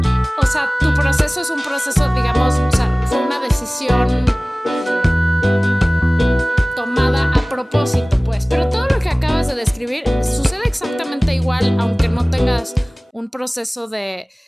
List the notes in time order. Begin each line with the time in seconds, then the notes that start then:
0.03 B1 B3 E4 G4 A4 B4, closed hi-hat
0.24 closed hi-hat
0.42 B4, kick, closed hi-hat
0.80 D2 B3 E4 G4 B4, closed hi-hat
1.01 B3 E4 G4 B4, closed hi-hat
1.19 B4, kick, cross-stick, closed hi-hat
1.57 B3 E4 G4 B4, open hi-hat
1.77 B3 E4 G4 B4, closed hi-hat
1.96 B1 F#4, kick, closed hi-hat
2.35 D2 B3 D4 F#4 B4, closed hi-hat
2.54 B3 D4 F#4 B4, closed hi-hat
2.73 B1 F#4, kick, cross-stick, closed hi-hat
3.11 B3 D4 E4 F#4 B4, closed hi-hat
3.31 closed hi-hat
3.50 D4, kick, closed hi-hat
3.88 B1 B3 D4 F#4 B4, closed hi-hat
4.09 B3 D4 F#4 B4, closed hi-hat
4.27 A4, kick, cross-stick, closed hi-hat
4.65 B3 D4 F#4 B4, open hi-hat
4.86 B3 D4 F#4 B4, closed hi-hat
5.04 E2, kick, closed hi-hat
5.42 G2 B3 E4 G4 B4, closed hi-hat
5.63 B3 E4 G4 B4, closed hi-hat
5.81 E2, kick, cross-stick, closed hi-hat
6.02 E2
6.19 B1 B3 E4 G4 B4, closed hi-hat
6.39 closed hi-hat
6.57 kick, closed hi-hat
6.96 D2 B3 E4 G4 B4, closed hi-hat
7.16 B3 E4 G4 B4, closed hi-hat
7.35 kick, snare
7.73 B3 E4 G4 B4, mid tom
7.93 B3 E4 G4 B4, floor tom
8.12 B1, kick, closed hi-hat
8.33 closed hi-hat
8.50 D2 B3 D4 F#4 B4, closed hi-hat
8.71 B3 D4 F#4 B4, closed hi-hat
8.90 B1, kick, cross-stick, closed hi-hat
9.11 B1, closed hi-hat
9.28 F#1 B3 D4 F#4 B4, closed hi-hat
9.48 F#4 B4, closed hi-hat
9.66 kick, closed hi-hat
9.87 closed hi-hat
10.05 A1 B3 D4 F#4 B4, closed hi-hat
10.26 B3 D4 F#4 B4, closed hi-hat
10.45 kick, cross-stick, closed hi-hat
10.65 kick, closed hi-hat
10.83 B3 D4 F#4 B4, closed hi-hat
11.04 B3 D4 F#4 B4, closed hi-hat
11.22 E2, kick, closed hi-hat
11.42 closed hi-hat
11.60 G2 B3 E4 G4 B4, closed hi-hat
11.81 B3 E4 G4 B4, closed hi-hat
11.99 E2, kick, cross-stick, closed hi-hat
12.20 E2, closed hi-hat
12.37 B1 B3 E4 G4 B4, closed hi-hat
12.58 G4 B4, closed hi-hat
12.77 kick, closed hi-hat
12.96 closed hi-hat